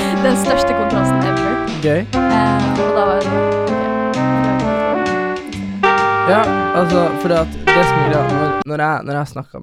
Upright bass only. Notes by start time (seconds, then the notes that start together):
0.00 G2
0.45 F2
0.90 C2
1.37 A#1
1.68 muted upright bass stroke
1.83 G#1
2.29 F1
2.75 G1
3.21 G#1
3.67 A1
4.14 C2
4.60 D2
5.06 F#2
5.36 muted upright bass stroke
5.52 G2
5.98 G#2
6.44 G2
6.59 F2
6.74 D2
6.90 F2
7.36 D2
7.83 C2
8.29 G1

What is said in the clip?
Den største kontrasten ever. gøy. Eh, og da var jeg sånn OK, jeg lager video om det i stedet. Ja, altså, for det at det som er greia, når, når jeg, når jeg snakka